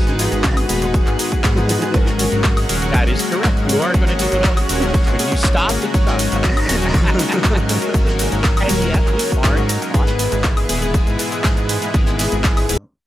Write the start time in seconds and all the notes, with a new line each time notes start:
Already playing: G#1 G#2 D#3 G#3 B3 D#4 F#4 G#4 B4 F#5 F#6
0.07 G#3 G#4, snare, closed hi-hat, cabasa
0.19 G#3 G#4, snare, open hi-hat, ride, cabasa
0.32 G#1 G#3 G#4, closed hi-hat, cabasa
0.44 G#3 G#4, kick, snare, clap, closed hi-hat, ride, cabasa
0.57 G#3 G#4, open hi-hat, cabasa, high woodblock
0.69 D#1 G#2 G#3 B3 D#4 G#4 B4, open hi-hat, ride, cabasa
0.82 G#3 G#4, closed hi-hat, cabasa
0.94 G#3 G#4, kick, closed hi-hat, ride, cabasa
1.07 G#1 G#3 G#4, clap, closed hi-hat, ride, cabasa
1.19 G#3 G#4, open hi-hat, ride, cabasa
1.32 G#3 G#4, kick, closed hi-hat, cabasa
1.44 G#2 G#3 G#4, kick, snare, clap, closed hi-hat, ride, cabasa
1.57 G#3 G#4, closed hi-hat, ride, cabasa
1.69 G#3 G#4, open hi-hat, ride, cabasa
1.82 G#3 G#4, closed hi-hat, cabasa
1.94 G#1 C#3 F#3 G#3 A#3 C#4 F#4 G#4 A#4, kick, closed hi-hat, ride, cabasa
2.06 F#3 F#4, snare, closed hi-hat, cabasa
2.19 F#3 F#4, open hi-hat, ride, cabasa
2.32 G#1 F#3 F#4, closed hi-hat, cabasa
2.44 F#3 F#4, kick, snare, clap, closed hi-hat, ride, cabasa
2.57 F#3 F#4, open hi-hat, cabasa, high woodblock
2.69 D#1 F#3 G#3 C#4 F#4 G#4 A#4, open hi-hat, ride, cabasa
2.82 F#3 F#4, closed hi-hat, ride, cabasa
2.94 F#3 F#4, kick, closed hi-hat, ride, cabasa
3.07 G#1 F#3 F#4, closed hi-hat, cabasa
3.19 F#3 F#4, open hi-hat, ride, cabasa
3.32 F#3 F#4, closed hi-hat, cabasa
3.44 G#2 F#3 F#4 C#5, kick, snare, clap, closed hi-hat, ride, cabasa
3.57 F#3 F#4, closed hi-hat, cabasa
3.69 F#3 F#4, open hi-hat, ride, cabasa
3.82 F#3 F#4, closed hi-hat, ride, cabasa
3.94 G#1 F#3 G#3 C#4 F#4 G#4 A#4, kick, closed hi-hat, ride, cabasa
4.07 F#3 F#4, snare, closed hi-hat, cabasa
4.19 F#3 F#4, snare, open hi-hat, ride, cabasa
4.32 G#1 F#3 F#4, closed hi-hat, cabasa
4.44 F#3 F#4, kick, snare, clap, closed hi-hat, ride, cabasa
4.57 F#3 F#4, open hi-hat, cabasa, high woodblock
4.69 D#1 F#3 G#3 C#4 F#4 G#4 A#4, open hi-hat, ride, cabasa
4.82 F#3 F#4, closed hi-hat, cabasa
4.94 F#3 F#4, kick, closed hi-hat, ride, cabasa
5.07 G#1 F#3 F#4, clap, closed hi-hat, ride, cabasa
5.19 G#4 G#5, open hi-hat, ride, cabasa
5.32 C#4 C#5, kick, closed hi-hat, cabasa
5.44 G#1 F#3 F#4, kick, snare, clap, closed hi-hat, ride, cabasa
5.57 C#4 C#5, closed hi-hat, ride, cabasa
5.69 A#3 A#4, open hi-hat, ride, cabasa
5.82 F#3 F#4, closed hi-hat, cabasa
5.94 G#1 F#3 G#3 A#3 C#4 D#4 F#4 A#4 C#5, kick, closed hi-hat, ride, cabasa
6.07 F#3 F#4, snare, closed hi-hat, cabasa
6.19 F#3 F#4, open hi-hat, ride, cabasa
6.32 G#1 F#3 F#4, closed hi-hat, cabasa
6.44 F#3 F#4, kick, snare, clap, closed hi-hat, ride, cabasa
6.57 F#3 F#4, open hi-hat, cabasa, high woodblock
6.69 D#1 F#3 G#3 C#4 D#4 F#4 A#4, open hi-hat, ride, cabasa
6.82 F#3 F#4, closed hi-hat, ride, cabasa
6.94 F#3 F#4, kick, closed hi-hat, ride, cabasa
7.07 G#1 F#3 F#4, closed hi-hat, cabasa
7.19 F#3 F#4, open hi-hat, ride, cabasa
7.32 F#3 F#4, closed hi-hat, cabasa
7.44 G#2 F#3 F#4 A#4, kick, snare, clap, closed hi-hat, ride, cabasa
7.57 F#3 F#4, closed hi-hat, cabasa
7.69 F#3 F#4, open hi-hat, ride, cabasa
7.82 F#3 F#4, closed hi-hat, ride, cabasa
7.94 G#1 F#3 G#3 C#4 D#4 F#4 A#4, kick, closed hi-hat, ride, cabasa
8.07 F#3 F#4, snare, closed hi-hat, cabasa
8.19 F#3 F#4, snare, open hi-hat, ride, cabasa
8.32 G#1 F#3 F#4, closed hi-hat, cabasa
8.44 F#3 F#4, kick, snare, clap, closed hi-hat, ride, cabasa
8.57 F#3 F#4, open hi-hat, cabasa, high woodblock
8.69 D#1 F#3 G#3 C#4 D#4 F#4 A#4, open hi-hat, ride, cabasa
8.82 F#3 F#4, closed hi-hat, cabasa
8.94 F#3 F#4, kick, closed hi-hat, ride, cabasa
9.07 G#1 F#3 F#4, clap, closed hi-hat, ride, cabasa
9.19 F#3 F#4, open hi-hat, ride, cabasa
9.32 F#3 F#4, kick, closed hi-hat, cabasa
9.44 G#2 F#3 F#4, kick, snare, clap, closed hi-hat, ride, cabasa
9.57 F#3 F#4, closed hi-hat, ride, cabasa
9.69 F#3 F#4, open hi-hat, ride, cabasa
9.82 F#3 F#4, closed hi-hat, cabasa
9.94 G#1 G#2 B2 E3 G#3 B3 E4 G#4 B4, kick, closed hi-hat, ride, cabasa
10.07 G#3 G#4, snare, closed hi-hat, cabasa
10.18 G#3 G#4, open hi-hat, ride, cabasa
10.32 G#1 G#3 G#4, closed hi-hat, cabasa
10.44 G#3 G#4, kick, snare, clap, closed hi-hat, ride, cabasa
10.57 G#3 G#4, open hi-hat, cabasa, high woodblock
10.69 D#1 G#2 G#3 B3 E4 G#4 B4, open hi-hat, ride, cabasa
10.81 G#3 G#4, closed hi-hat, ride, cabasa
10.94 G#3 G#4, kick, closed hi-hat, ride, cabasa
11.07 G#1 G#3 G#4, closed hi-hat, cabasa
11.19 G#3 G#4, open hi-hat, ride, cabasa
11.32 G#3 G#4, closed hi-hat, cabasa
11.44 G#2 G#3 G#4, kick, snare, clap, closed hi-hat, ride, cabasa
11.57 G#3 G#4, closed hi-hat, cabasa
11.69 G#3 G#4, open hi-hat, ride, cabasa
11.82 G#3 G#4, closed hi-hat, ride, cabasa
11.94 G#1 G#2 G#3 B3 E4 G#4 B4, kick, closed hi-hat, ride, cabasa
12.06 G#3 G#4, snare, closed hi-hat, cabasa
12.19 G#3 G#4, snare, open hi-hat, ride, cabasa
12.32 G#1 G#3 G#4, closed hi-hat, cabasa
12.44 G#3 G#4, kick, snare, clap, closed hi-hat, ride, cabasa
12.57 G#3 G#4, open hi-hat, cabasa, high woodblock
12.69 D#1 G#2 G#3 B3 E4 G#4 B4, open hi-hat, ride, cabasa